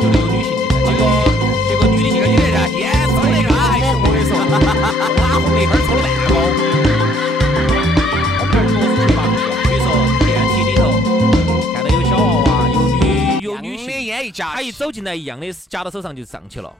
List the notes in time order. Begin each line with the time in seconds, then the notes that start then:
Already playing: F#3 A3 C4 A4 C5 C6
0.00 A2 A3 C4 F#4 B4, closed hi-hat
0.14 A1, kick, snare
0.28 A3 C4 F#4 B4, closed hi-hat
0.42 muted clean electric guitar stroke, closed hi-hat
0.57 muted clean electric guitar stroke, closed hi-hat
0.70 C2, muted clean electric guitar stroke, kick, closed hi-hat
0.84 A3 C4 F#4 B4, closed hi-hat
0.97 C2 A3 C4 F#4 B4, closed hi-hat
1.12 muted clean electric guitar stroke, closed hi-hat
1.26 A1, muted clean electric guitar stroke, kick, snare
1.41 A3 C4 F#4 B4, closed hi-hat
1.53 G1, muted clean electric guitar stroke, open hi-hat
1.68 muted clean electric guitar stroke, closed hi-hat
1.80 A1 F#3 A3 C4 F#4 A4, kick, closed hi-hat
1.84 B4
1.97 muted clean electric guitar stroke, closed hi-hat
2.10 A3 C4 F#4 B4, closed hi-hat
2.25 A2 A3 C4 F#4 B4, closed hi-hat
2.38 E2, kick, snare
2.52 A3 C4 F#4 B4, closed hi-hat
2.65 muted clean electric guitar stroke, closed hi-hat
2.81 muted clean electric guitar stroke, closed hi-hat
2.93 C2, muted clean electric guitar stroke, kick, closed hi-hat
3.08 A3 C4 F#4 B4, closed hi-hat
3.22 A1 A3 C4 F#4 B4, closed hi-hat
3.36 muted clean electric guitar stroke, closed hi-hat
3.49 C2 B4 B5, muted clean electric guitar stroke, kick, snare
3.63 A3 C4 F#4 B4, closed hi-hat
3.77 C2, open hi-hat
3.91 muted clean electric guitar stroke, closed hi-hat
4.03 D2 E3 G3 C4 D4 E4 G4 A4 C5 C6, kick, closed hi-hat
4.19 muted clean electric guitar stroke, closed hi-hat
4.32 G3 C4 E4 A4, closed hi-hat
4.48 D3 G3 C4 E4 A4, closed hi-hat
4.61 D2, kick, snare
4.75 G3 C4 E4 A4, closed hi-hat
4.88 muted clean electric guitar stroke, closed hi-hat
5.04 muted clean electric guitar stroke, closed hi-hat
5.17 E2, muted clean electric guitar stroke, kick, closed hi-hat
5.33 G3 C4 E4 A4, closed hi-hat
5.45 E2 G3 C4 E4 A4, closed hi-hat
5.60 muted clean electric guitar stroke, closed hi-hat
5.73 D2, muted clean electric guitar stroke, kick, snare
5.88 G3 C4 E4 A4, closed hi-hat
6.01 C2, muted clean electric guitar stroke, snare, open hi-hat
6.16 muted clean electric guitar stroke, closed hi-hat
6.27 D2 E3 G3 C4 D4 E4 G4 A4, kick, closed hi-hat
6.44 muted clean electric guitar stroke, closed hi-hat
6.57 G3 C4 E4 A4, closed hi-hat
6.71 D3 G3 C4 E4 A4, closed hi-hat
6.85 A2, muted clean electric guitar stroke, kick, snare
6.99 G3 C4 E4 A4, closed hi-hat
7.13 muted clean electric guitar stroke, open hi-hat
7.27 muted clean electric guitar stroke, closed hi-hat
7.40 D3, muted clean electric guitar stroke, kick, closed hi-hat
7.55 D2 G3 C4 E4 A4, closed hi-hat
7.68 G3 C4 E4 A4 D5 D6, kick, closed hi-hat
7.83 E2, muted clean electric guitar stroke, closed hi-hat
7.97 muted clean electric guitar stroke, kick, snare
8.11 E1 G3 C4 E4 A4, closed hi-hat
8.24 F#1, muted clean electric guitar stroke, closed hi-hat
8.39 G1, muted clean electric guitar stroke, closed hi-hat
8.52 A1 F#3 A3 C4 F#4 A4 B4 C5 C6, kick, closed hi-hat
8.68 muted clean electric guitar stroke, closed hi-hat
8.80 A3 C4 F#4 B4, closed hi-hat
8.96 A2 A3 C4 F#4 B4, closed hi-hat
9.09 A1, kick, snare
9.23 A3 C4 F#4 B4, closed hi-hat
9.37 muted clean electric guitar stroke, closed hi-hat
9.51 muted clean electric guitar stroke, closed hi-hat
9.64 C2, muted clean electric guitar stroke, kick, closed hi-hat
9.79 A3 C4 F#4 B4, closed hi-hat
9.92 C2 A3 C4 F#4 B4, closed hi-hat
10.07 muted clean electric guitar stroke, closed hi-hat
10.21 A1, muted clean electric guitar stroke, kick, snare
10.35 A3 C4 F#4 B4, closed hi-hat
10.48 G1 A3 C4 F#4 B4, open hi-hat
10.63 muted clean electric guitar stroke, closed hi-hat
10.75 A1 F#3 A3 C4 F#4 B4 C5, kick, closed hi-hat
10.91 muted clean electric guitar stroke, closed hi-hat
11.05 A3 C4 F#4 B4, closed hi-hat
11.19 A2 A3 C4 F#4 B4, closed hi-hat
11.33 E2, kick, snare
11.48 A3 C4 F#4 B4, closed hi-hat
11.61 muted clean electric guitar stroke, closed hi-hat
11.76 muted clean electric guitar stroke, closed hi-hat
11.89 C2 B4 B5, muted clean electric guitar stroke, kick, closed hi-hat
12.03 A3 C4 F#4 B4, closed hi-hat
12.16 A1 F#3 A3 B3 C4 F#4 A4 B4, closed hi-hat
12.32 muted clean electric guitar stroke, closed hi-hat
12.45 C2, muted clean electric guitar stroke, kick, snare
12.59 A3 C4 F#4 B4, closed hi-hat
12.73 C2 A3 C4 F#4 B4, open hi-hat
12.87 muted clean electric guitar stroke, closed hi-hat
13.00 D2 E3 G3 C4 D4 E4 F#4 G4 A4 G5, kick, closed hi-hat
13.09 G4
13.15 muted clean electric guitar stroke, closed hi-hat
13.28 G3 C4 E4 A4, closed hi-hat